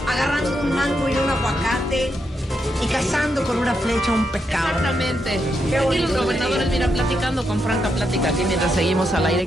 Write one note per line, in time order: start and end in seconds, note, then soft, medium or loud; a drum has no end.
0.00 0.35 D2 medium
0.00 0.19 F#3 medium
0.00 0.40 A3 medium
0.00 0.19 C4 soft
0.00 0.19 D4 soft
0.00 0.20 D#4 soft
0.00 0.40 D#4 medium
0.00 0.41 F#4 medium
0.00 0.20 A4 medium
0.00 0.41 C5 medium
0.23 ride soft
0.39 0.94 G1 medium
0.39 1.06 G3 soft
0.39 0.68 G3 medium
0.39 1.07 A#3 soft
0.39 1.07 D4 soft
0.39 1.07 F4 soft
0.39 0.68 F4 medium
0.39 1.07 A4 soft
0.39 0.68 A#4 medium
0.39 kick soft
0.39 ride soft
0.43 0.68 D4 medium
0.69 0.83 G3 medium
0.69 0.83 D4 medium
0.69 0.83 F4 medium
0.69 0.83 A#4 medium
0.83 1.11 A3 medium
0.83 1.11 D4 medium
0.83 1.11 F4 medium
0.83 1.11 C5 medium
0.83 hi-hat pedal medium
0.83 ride medium
0.98 1.11 A#1 medium
1.12 1.26 F1 medium
1.12 1.97 A#3 medium
1.12 1.97 E4 medium
1.12 1.97 G#4 medium
1.12 1.97 C#5 medium
1.12 snare medium
1.12 ride medium
1.26 2.10 F#1 medium
1.56 snare soft
1.71 1.97 F#3 medium
1.71 1.98 A#3 soft
1.71 1.98 C#4 medium
1.71 1.98 E4 soft
1.71 1.98 F#4 medium
1.71 hi-hat pedal medium
1.71 ride medium
2.00 ride soft
2.14 2.98 F1 medium
2.14 kick soft
2.14 ride medium
2.43 2.60 C5 medium
2.43 ride soft
2.48 2.60 A3 medium
2.48 2.60 E4 medium
2.48 2.60 F4 medium
2.58 hi-hat pedal soft
2.58 ride medium
2.63 3.05 F3 medium
2.63 3.05 C4 medium
2.63 3.05 E4 medium
2.63 3.05 A4 medium
2.86 ride soft
3.01 3.86 A1 medium
3.01 kick soft
3.01 ride medium
3.06 3.32 G3 medium
3.06 3.32 C4 medium
3.06 3.32 E4 medium
3.06 3.31 A#4 medium
3.35 3.49 F3 medium
3.35 3.49 C4 medium
3.35 3.48 E4 medium
3.35 3.48 A4 medium
3.45 hi-hat pedal soft
3.45 ride medium
3.50 3.77 A3 medium
3.50 3.77 E4 medium
3.50 3.78 F4 medium
3.50 3.77 C5 loud
3.74 ride soft
3.79 3.91 G3 medium
3.79 3.92 C4 medium
3.79 3.92 E4 medium
3.79 3.92 A#4 medium
3.89 4.74 C2 medium
3.89 4.33 A#4 medium
3.89 kick soft
3.89 ride medium
3.94 4.33 C4 medium
3.94 4.33 G4 medium
3.94 4.33 D5 medium
4.33 hi-hat pedal soft
4.33 ride medium
4.62 5.18 D#4 medium
4.62 5.18 A4 medium
4.62 5.18 C5 medium
4.62 5.18 F5 loud
4.62 ride soft
4.78 5.47 F2 medium
4.78 5.45 D#3 soft
4.78 5.45 A3 soft
4.78 5.46 C4 soft
4.78 5.46 G4 medium
4.78 5.46 D5 soft
4.78 kick soft
4.78 ride medium
5.22 5.50 D#3 medium
5.22 5.50 A3 medium
5.22 5.50 C4 medium
5.22 5.50 G4 medium
5.22 hi-hat pedal medium
5.37 snare medium
5.51 5.65 A1 medium
5.51 5.67 A3 medium
5.51 5.66 C4 medium
5.51 5.66 D#4 medium
5.51 5.66 F4 medium
5.51 snare medium
5.65 6.08 A#1 medium
5.65 6.06 F3 medium
5.65 kick medium
5.65 crash medium
5.70 6.07 A3 medium
5.70 6.05 C4 medium
5.70 6.07 E4 medium
6.07 6.36 D2 medium
6.07 6.10 C4 medium
6.07 kick soft
6.07 hi-hat pedal medium
6.07 ride medium
6.12 6.55 F3 medium
6.12 6.53 A3 medium
6.12 6.53 C4 medium
6.12 6.53 D4 medium
6.38 muted upright bass stroke soft
6.38 ride soft
6.53 6.96 C2 medium
6.53 7.21 F3 medium
6.53 7.23 A3 medium
6.53 7.21 A#3 soft
6.53 7.23 C4 medium
6.53 7.21 C4 medium
6.53 7.23 D4 medium
6.53 7.22 D4 soft
6.53 7.23 F4 medium
6.53 7.22 A4 medium
6.53 kick soft
6.53 ride medium
6.97 7.40 A#1 medium
6.97 7.17 A4 medium
6.97 7.17 A#4 medium
6.97 7.17 C5 medium
6.97 7.17 D5 medium
6.97 kick soft
6.97 hi-hat pedal medium
6.97 ride medium
7.26 ride soft
7.41 7.84 G#1 medium
7.41 7.83 F#3 medium
7.41 7.82 A#3 medium
7.41 7.83 B3 medium
7.41 7.83 D#4 medium
7.41 kick soft
7.41 ride medium
7.70 7.84 G#3 medium
7.70 7.84 A#3 medium
7.70 7.84 B3 medium
7.70 7.85 D#4 medium
7.70 7.85 F#4 medium
7.70 7.81 G#4 medium
7.70 7.81 A#4 medium
7.70 7.81 B4 medium
7.70 7.80 F#5 medium
7.85 8.28 B1 medium
7.85 8.29 D#3 medium
7.85 8.29 F#3 medium
7.85 8.73 A#3 medium
7.85 8.72 B3 medium
7.85 kick soft
7.85 hi-hat pedal medium
7.85 ride medium
8.14 8.28 G#3 medium
8.14 8.28 B3 medium
8.14 8.28 C#4 medium
8.14 8.28 D4 medium
8.14 8.29 F4 medium
8.14 ride soft
8.29 8.71 C#2 medium
8.29 kick soft
8.29 snare soft
8.29 ride medium
8.58 8.68 B4 medium
8.58 8.68 C#5 medium
8.58 8.68 D5 medium
8.58 8.68 G#5 medium
8.58 kick medium
8.73 9.15 F2 medium
8.73 9.02 F3 loud
8.73 9.02 B3 loud
8.73 9.02 D4 loud
8.73 9.02 G#4 loud
8.73 kick soft
8.73 hi-hat pedal medium
8.73 ride medium
9.02 9.18 D#3 medium
9.02 9.16 G#3 medium
9.02 9.17 B3 medium
9.02 9.17 G4 loud
9.02 snare soft
9.02 ride soft
9.16 9.40 F#2 medium
9.16 9.40 C#3 medium
9.16 9.40 F#3 medium
9.16 9.40 G#3 medium
9.16 9.40 G#3 soft
9.16 9.40 A#3 medium
9.16 9.40 A#3 soft
9.16 9.40 C#4 soft
9.16 9.40 F#4 loud
9.16 9.36 G#4 medium
9.16 9.36 A#4 medium
9.16 9.37 F5 medium
9.16 9.40 F5 medium
9.16 9.36 F#5 medium
9.16 kick soft
9.16 ride medium